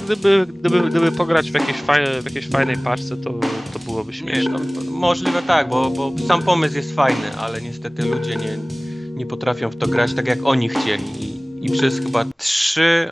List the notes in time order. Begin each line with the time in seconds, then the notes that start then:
Already playing: D#3 A#3 F#4 A#4
0.00 D#1
0.07 closed hi-hat
0.15 closed hi-hat
0.22 D#1, closed hi-hat
0.65 D#3 A#3, closed hi-hat
0.69 F#4 A#4
0.80 cross-stick
0.91 closed hi-hat
0.99 cross-stick, closed hi-hat
1.06 closed hi-hat
1.14 closed hi-hat
1.37 F#1, open hi-hat
1.60 snare, clap, closed hi-hat
1.83 D#1
2.06 closed hi-hat
2.13 D#1, closed hi-hat
2.21 closed hi-hat
2.29 F#1, closed hi-hat
2.48 A#1 C#3 C4, closed hi-hat
2.53 F4 A#4
2.63 cross-stick
2.74 A#1, closed hi-hat
2.97 closed hi-hat
3.43 snare, clap, closed hi-hat
3.66 A#1, closed hi-hat
3.74 closed hi-hat
3.81 closed hi-hat
3.89 A#1, closed hi-hat
4.31 C#3 C4, closed hi-hat
4.36 F4 A#4
4.46 cross-stick
4.58 closed hi-hat
4.63 closed hi-hat
4.69 closed hi-hat
4.75 closed hi-hat
4.81 closed hi-hat
5.03 A#1
5.26 snare, clap, closed hi-hat
5.49 A#1 F5
5.61 C#5
5.71 C#2 C#3 C4 F4 A#4, closed hi-hat
5.84 A#1, closed hi-hat
5.95 closed hi-hat
6.07 C#2
6.15 D#1 D#3 A#3, closed hi-hat
6.19 F#4 A#4
6.29 cross-stick
6.41 D#1, closed hi-hat
6.64 closed hi-hat
7.09 C#1, snare, clap, closed hi-hat
7.32 D#1, closed hi-hat
7.40 closed hi-hat
7.48 closed hi-hat
7.55 D#1, closed hi-hat
7.98 D#3 A#3, closed hi-hat
8.02 F#4 A#4
8.13 cross-stick
8.24 closed hi-hat
8.32 cross-stick, closed hi-hat
8.39 closed hi-hat
8.47 closed hi-hat
8.70 F#1, open hi-hat
9.81 A#1 C#3 C4, closed hi-hat
9.86 F4 A#4
9.96 cross-stick
10.07 A#1, closed hi-hat
10.30 closed hi-hat
10.76 snare, clap, closed hi-hat
10.99 A#1, closed hi-hat
11.06 closed hi-hat
11.14 closed hi-hat
11.22 A#1, closed hi-hat
11.64 C#3 C4, closed hi-hat
11.68 F4 A#4
11.79 cross-stick
11.90 closed hi-hat
11.96 closed hi-hat
12.02 closed hi-hat
12.08 closed hi-hat
12.13 closed hi-hat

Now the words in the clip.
gdyby, gdyby, gdyby pograć w jakiejś, fajne, w jakiejś fajnej paczce, to, to byłoby śmieszne. Nie, to możliwe tak, bo, bo sam pomysł jest fajny, ale niestety ludzie nie, nie potrafią w to grać tak, jak oni chcieli. I, i mhm. przez chyba trzy,